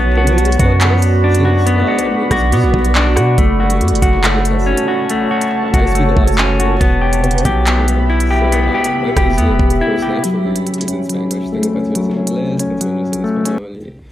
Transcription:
Already playing: 808-style bass B1, clean electric guitar B3, ambient pad F#4 D5 B5
0.17 clean electric guitar F#4
0.27 closed hi-hat
0.38 closed hi-hat
0.45 closed hi-hat
0.52 closed hi-hat
0.59 808-style bass F#2, clean electric guitar F#4, kick, closed hi-hat
0.81 clean electric guitar B3, clap, closed hi-hat
1.02 closed hi-hat
1.24 clean electric guitar D4
1.35 closed hi-hat
1.45 clean electric guitar F#4
1.66 clean electric guitar B3, closed hi-hat
1.88 clean electric guitar F#4
1.99 closed hi-hat
2.31 808-style bass B1, clean electric guitar F#4, kick, cross-stick, closed hi-hat
2.52 808-style bass B2, clean electric guitar B3, closed hi-hat
2.63 808-style bass B1
2.74 808-style bass B1, kick
2.85 closed hi-hat
2.95 clean electric guitar D4, clap
3.16 808-style bass B2, clean electric guitar F#4, cross-stick, closed hi-hat
3.38 808-style bass F#1, clean electric guitar A3, ambient pad C#5 A5, kick, closed hi-hat
3.60 clean electric guitar F#4
3.70 closed hi-hat
3.81 808-style bass F#2, closed hi-hat
3.88 808-style bass F#1, closed hi-hat
3.95 closed hi-hat
4.02 808-style bass F#1, clean electric guitar F#4, kick, closed hi-hat
4.24 clean electric guitar A3, clap, closed hi-hat
4.45 closed hi-hat
4.66 clean electric guitar C#4
4.77 closed hi-hat
4.88 clean electric guitar F#4
5.09 clean electric guitar A3, closed hi-hat
5.31 clean electric guitar F#4
5.41 closed hi-hat
5.74 808-style bass F#1, clean electric guitar F#4, kick, closed hi-hat
5.95 clean electric guitar A3, closed hi-hat
6.17 808-style bass F#1, kick
6.27 closed hi-hat
6.38 clean electric guitar C#4, clap
6.59 clean electric guitar F#4, closed hi-hat
6.81 808-style bass E1, clean electric guitar B3, ambient pad G4 E5 B5, kick, closed hi-hat
7.02 clean electric guitar G4
7.13 closed hi-hat
7.24 closed hi-hat
7.31 closed hi-hat
7.38 closed hi-hat
7.45 808-style bass B1, clean electric guitar G4, kick, closed hi-hat
7.67 clean electric guitar B3, clap, closed hi-hat
7.88 closed hi-hat
8.10 clean electric guitar E4
8.20 closed hi-hat
8.31 clean electric guitar G4
8.52 clean electric guitar B3, closed hi-hat
8.74 clean electric guitar G4
8.84 closed hi-hat
9.17 808-style bass E1, clean electric guitar G4, kick, cross-stick, closed hi-hat
9.38 808-style bass E2, clean electric guitar B3, closed hi-hat
9.49 808-style bass E1
9.59 808-style bass E1, kick
9.70 closed hi-hat
9.81 clean electric guitar E4
10.02 clean electric guitar G4
10.24 clean electric guitar F#3, closed hi-hat
10.45 clean electric guitar C#4
10.56 closed hi-hat
10.67 closed hi-hat
10.74 closed hi-hat
10.81 closed hi-hat
10.88 clean electric guitar C#4, closed hi-hat
11.09 clean electric guitar F#3, closed hi-hat
11.31 closed hi-hat
11.52 clean electric guitar A3
11.63 closed hi-hat
11.74 clean electric guitar C#4
11.95 clean electric guitar F#3, closed hi-hat
12.17 clean electric guitar C#4
12.27 closed hi-hat
12.59 clean electric guitar C#4, closed hi-hat
12.81 clean electric guitar F#3, closed hi-hat
13.13 closed hi-hat
13.24 clean electric guitar A3
13.45 clean electric guitar C#4, closed hi-hat

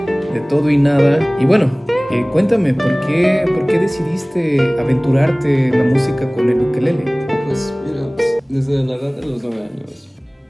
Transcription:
Already playing: nylon-string guitar F3
0.07 nylon-string guitar G3 D4 F4, hollow-body jazz guitar A4
0.29 nylon-string guitar D#3
0.97 nylon-string guitar G3 D4 F4, hollow-body jazz guitar A#4
1.19 nylon-string guitar A#2, hollow-body jazz guitar G4
1.42 nylon-string guitar G3 D4 F4
1.89 hollow-body jazz guitar C5
2.09 nylon-string guitar A2 G3 C4 D#4
2.77 nylon-string guitar F#3 C4 D#4, hollow-body jazz guitar D5
3.00 nylon-string guitar D3
3.22 nylon-string guitar F#3 C4 D#4, hollow-body jazz guitar D#5
3.47 hollow-body jazz guitar F#4
3.68 nylon-string guitar A#3 F4 A4, hollow-body jazz guitar A4
3.90 nylon-string guitar G3
4.58 nylon-string guitar A#3 F4, hollow-body jazz guitar A#4
4.81 nylon-string guitar D3
5.03 nylon-string guitar A#3 F4 A4
5.27 hollow-body jazz guitar F4
5.71 nylon-string guitar A2 G3 C4 D#4, hollow-body jazz guitar A4
5.95 hollow-body jazz guitar G4
6.37 nylon-string guitar A#3 C4 F#4, hollow-body jazz guitar F#4
6.60 nylon-string guitar D3
6.82 nylon-string guitar A#3 C4 F#4
7.06 hollow-body jazz guitar G4
7.28 nylon-string guitar A#3 F4 A4, hollow-body jazz guitar A4
7.50 nylon-string guitar G3
8.17 nylon-string guitar A#3 F4 A4, hollow-body jazz guitar A#4

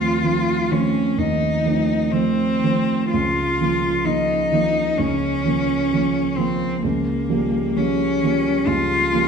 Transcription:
Already playing: grand piano D#2 F3 A3 C4, cello F4
0.24 grand piano F3 A3 C4
0.72 grand piano F3 A3 C4, cello C#4
1.18 grand piano D#2, cello D#4
1.66 grand piano F3 A3 C4
2.12 grand piano F3 A3 C4, cello C4
2.64 grand piano F3 A3 C4
3.11 grand piano C#2, cello F4
3.61 grand piano F3 A#3
4.05 grand piano F3 A#3, cello D#4
4.52 grand piano F3 A#3
4.98 grand piano C#2, cello C#4
5.45 grand piano F3 A#3
5.93 grand piano F3 A#3
6.37 grand piano F3 A#3, cello C4
6.83 grand piano C#2, cello A#3
7.29 grand piano F3 G3 A#3
7.76 grand piano F3 G3 A#3, cello C#4
8.23 grand piano F3 G3 A#3
8.67 grand piano C#2, cello F4
9.13 grand piano F3 G3 A#3

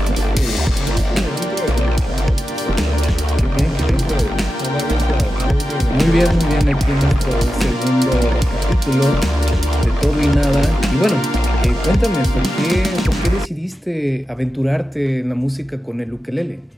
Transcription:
Already playing: wobble bass G1, supersaw synth A#3 D4 G4 D5 A5
0.06 closed hi-hat
0.16 wobble bass G1, open hi-hat
0.37 wobble bass G1, supersaw synth A#3 D4 G4 D5 G5, string section F4, kick, closed hi-hat, crash, ride
0.57 wobble bass D2, string section A#4, closed hi-hat
0.67 wobble bass F1, kick, cross-stick
0.74 string section D5, closed hi-hat, ride
0.87 wobble bass G1, closed hi-hat
0.97 kick, open hi-hat
1.17 snare, clap, closed hi-hat, ride
1.27 cross-stick
1.37 closed hi-hat
1.42 closed hi-hat
1.57 closed hi-hat, ride
1.68 wobble bass A#1, closed hi-hat
1.78 closed hi-hat
1.88 cross-stick
1.98 kick, closed hi-hat, ride
2.08 wobble bass G1
2.18 closed hi-hat
2.28 kick, cross-stick
2.38 closed hi-hat, ride
2.48 closed hi-hat
2.58 open hi-hat
2.68 wobble bass F1
2.78 wobble bass D2, cross-stick, snare, clap, closed hi-hat, ride
2.98 closed hi-hat
3.03 closed hi-hat
3.08 kick, cross-stick, snare
3.18 closed hi-hat, ride
3.29 closed hi-hat
3.39 wobble bass F1, kick, closed hi-hat
3.59 wobble bass G1, kick, closed hi-hat, ride
3.79 wobble bass D2, closed hi-hat
3.89 wobble bass F1, kick, cross-stick
3.96 string section G5, closed hi-hat, ride
4.09 wobble bass G1, closed hi-hat
4.19 kick, open hi-hat
4.39 snare, clap, closed hi-hat, ride
4.49 cross-stick
4.59 closed hi-hat
4.64 closed hi-hat
4.80 closed hi-hat, ride
4.90 wobble bass A#1, closed hi-hat
5.00 closed hi-hat
5.10 cross-stick
5.20 kick, closed hi-hat, ride
5.30 wobble bass G1
5.40 closed hi-hat
5.50 kick, cross-stick
5.60 closed hi-hat, ride
5.70 closed hi-hat
5.80 kick, open hi-hat
5.90 wobble bass F1
6.00 wobble bass F1, cross-stick, snare, clap, closed hi-hat, ride
6.20 closed hi-hat
6.25 closed hi-hat
6.31 kick, cross-stick, snare
6.41 wobble bass G1, closed hi-hat, ride
6.51 closed hi-hat
6.61 wobble bass G1, kick, closed hi-hat
6.71 zap
6.81 wobble bass G1, supersaw synth F5, kick, closed hi-hat, ride
7.01 wobble bass D2, closed hi-hat
7.11 wobble bass F1, kick, cross-stick
7.18 string section D5, closed hi-hat, ride
7.31 wobble bass G1, closed hi-hat
7.41 kick, open hi-hat
7.61 snare, clap, closed hi-hat, ride
7.72 cross-stick
7.82 closed hi-hat
7.87 closed hi-hat
8.02 closed hi-hat, ride
8.12 wobble bass A#1, closed hi-hat
8.22 closed hi-hat
8.32 cross-stick
8.42 kick, closed hi-hat, ride
8.52 wobble bass G1
8.62 closed hi-hat
8.72 kick, cross-stick
8.82 closed hi-hat, ride
8.92 closed hi-hat
9.02 open hi-hat
9.12 wobble bass F1
9.22 wobble bass D2, cross-stick, snare, clap, closed hi-hat, ride
9.43 closed hi-hat
9.48 closed hi-hat
9.53 kick, cross-stick, snare
9.63 closed hi-hat, ride
9.73 closed hi-hat
9.83 wobble bass F1, kick, closed hi-hat
10.03 wobble bass G1, kick, closed hi-hat, ride
10.23 wobble bass D2, closed hi-hat
10.33 wobble bass F1, kick, cross-stick
10.40 string section F5, closed hi-hat, ride
10.53 wobble bass G1, closed hi-hat
10.63 kick, open hi-hat
10.84 snare, clap, closed hi-hat, ride
10.94 cross-stick
11.04 closed hi-hat
11.09 closed hi-hat
11.24 closed hi-hat, ride
11.34 wobble bass A#1, closed hi-hat
11.44 closed hi-hat
11.54 cross-stick
11.64 kick, closed hi-hat, ride
11.74 wobble bass G1
11.84 closed hi-hat
11.94 kick, cross-stick
12.04 closed hi-hat, ride
12.14 closed hi-hat
12.24 kick, open hi-hat
12.35 wobble bass F1
12.45 snare, closed hi-hat, ride
12.58 snare
12.65 closed hi-hat
12.70 snare, closed hi-hat
12.75 kick
12.85 snare, closed hi-hat, ride
12.95 snare, closed hi-hat
13.05 wobble bass G1, kick, closed hi-hat, zap
13.12 snare
13.25 wobble bass G1, supersaw synth G5, kick, closed hi-hat, ride

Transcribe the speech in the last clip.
Hey, how are you doing? I'm good. I'm, I'm, I'm estoy bien. Qué bien, I'm qué bien. great. How about yourself? How are you doing Muy bien, muy bien. Aquí en nuestro segundo capítulo de Todo y Nada. Y bueno, eh, cuéntame, ¿por qué, ¿por qué decidiste aventurarte en la música con el ukelele?